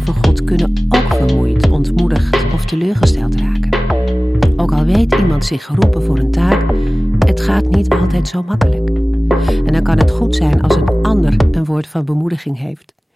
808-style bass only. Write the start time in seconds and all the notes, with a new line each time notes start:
0.06 E1
0.24 E1
1.11 B1
1.64 E1
1.90 F#1
2.51 D1
3.03 E1
3.90 B1
4.42 E1
4.69 F#1
5.30 D1
5.82 A1
6.69 E1
7.22 A1
7.49 B1
8.09 G1
8.61 A1
9.48 E1
10.01 A1
10.28 B1
10.88 A1
11.23 E1
11.40 E1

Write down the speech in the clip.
van God kunnen ook vermoeid, ontmoedigd of teleurgesteld raken. Ook al weet iemand zich geroepen voor een taak, het gaat niet altijd zo makkelijk. En dan kan het goed zijn als een ander een woord van bemoediging heeft.